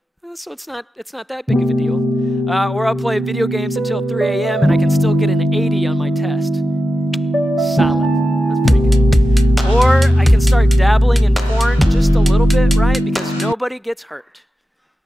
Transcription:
1.47 4.59 C3 medium
1.47 4.60 A3 medium
1.53 4.61 B3 medium
1.53 4.63 G4 medium
3.76 4.18 B4 medium
4.21 4.43 D5 medium
4.45 4.87 E5 medium
4.61 7.73 D3 medium
4.61 7.74 G3 medium
4.67 7.75 B3 medium
4.67 7.76 E4 medium
7.34 7.56 D5 medium
7.58 7.77 E5 medium
7.77 8.67 D3 medium
7.77 8.67 G#3 medium
7.77 8.68 B3 medium
7.77 8.69 E4 medium
7.77 8.01 G#5 medium
8.03 8.64 A5 medium
8.64 9.11 A1 loud
8.64 11.75 C3 medium
8.64 11.77 A3 medium
8.64 kick loud
8.64 closed hi-hat medium
8.69 11.78 B3 medium
8.69 11.79 G4 medium
8.92 closed hi-hat soft
9.13 9.84 A1 loud
9.13 kick medium
9.13 closed hi-hat medium
9.37 closed hi-hat medium
9.57 clap loud
9.57 closed hi-hat medium
9.82 10.24 E2 medium
9.82 closed hi-hat soft
10.02 closed hi-hat medium
10.26 11.77 A1 medium
10.26 kick medium
10.26 closed hi-hat soft
10.47 closed hi-hat medium
10.71 closed hi-hat medium
11.16 closed hi-hat soft
11.36 clap loud
11.36 closed hi-hat medium
11.61 closed hi-hat soft
11.78 12.91 E1 loud
11.78 13.53 D3 medium
11.78 13.53 G3 medium
11.78 kick loud
11.78 closed hi-hat medium
11.82 13.53 B3 medium
11.82 13.53 E4 medium
11.82 clap medium
12.26 closed hi-hat medium
12.50 closed hi-hat soft
12.71 closed hi-hat medium
12.95 closed hi-hat soft
13.15 clap loud
13.15 closed hi-hat medium
13.40 closed hi-hat soft

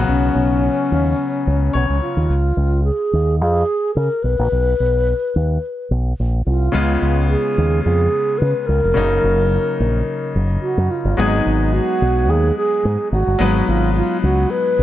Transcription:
0.00 1.97 C#3 medium
0.00 1.97 F#3 medium
0.00 1.98 B3 medium
0.00 1.98 F#4 medium
0.07 0.29 B1 medium
0.07 1.98 C#4 loud
0.35 0.68 B1 medium
0.92 1.13 D#2 medium
1.47 1.68 C#2 medium
1.73 1.86 B1 loud
1.73 2.25 C#5 medium
1.89 1.99 C#2 medium
2.01 2.81 F4 medium
2.17 2.27 D#2 medium
2.30 2.51 C#2 medium
2.57 2.90 C#2 medium
2.84 3.36 G#4 medium
3.13 3.41 D#2 medium
3.39 3.62 F2 medium
3.39 3.91 G#4 loud
3.95 4.08 C#3 loud
3.95 4.24 A#4 loud
4.23 4.35 B1 medium
4.23 5.90 B4 loud
4.39 4.49 A#1 loud
4.52 4.73 B1 medium
4.80 5.12 B1 medium
5.36 5.57 D#2 medium
5.91 6.12 B1 medium
6.20 6.40 A#1 medium
6.46 6.68 C2 medium
6.46 7.25 F4 medium
6.72 6.96 C#2 loud
6.72 8.91 C#3 medium
6.72 8.92 G#3 medium
6.72 8.92 B3 medium
6.72 8.92 F4 medium
7.02 7.35 C#2 loud
7.29 7.81 G#4 medium
7.58 7.79 D#2 medium
7.83 8.07 F2 loud
7.83 8.40 G#4 loud
8.38 8.52 C#3 loud
8.38 8.68 B4 loud
8.66 8.80 C#2 medium
8.66 10.34 A#4 loud
8.84 8.93 F1 medium
8.94 9.18 F#1 medium
8.94 11.13 C#3 medium
8.94 11.13 F#3 medium
8.94 11.14 A#3 medium
8.94 11.14 D#4 medium
9.24 9.57 F#1 loud
9.80 10.01 A#1 medium
10.35 10.56 F#1 medium
10.61 10.92 F#4 medium
10.78 10.87 F#2 medium
10.91 11.20 F4 medium
11.05 11.15 G1 medium
11.17 11.40 G#1 loud
11.17 13.35 F#3 medium
11.17 13.35 G#3 medium
11.17 13.36 B3 medium
11.17 11.75 D#4 medium
11.17 13.36 D#4 medium
11.17 13.36 G#4 medium
11.46 11.79 G#1 medium
11.73 12.31 F#4 loud
12.02 12.29 B1 medium
12.29 12.50 D#2 loud
12.29 12.57 G#4 loud
12.58 13.09 G#4 loud
12.85 12.96 G#2 loud
13.12 13.23 G#1 loud
13.12 13.70 F#4 loud
13.27 13.37 G1 loud
13.39 13.61 G#1 loud
13.39 14.82 F#3 medium
13.39 14.82 G#3 medium
13.39 14.82 B3 medium
13.39 14.82 D#4 medium
13.39 14.82 B4 medium
13.68 14.01 G#1 loud
13.68 13.95 F4 loud
13.95 14.21 F4 medium
14.23 14.45 C#2 loud
14.23 14.52 F#4 loud
14.50 14.82 B4 loud
14.79 14.82 B1 medium

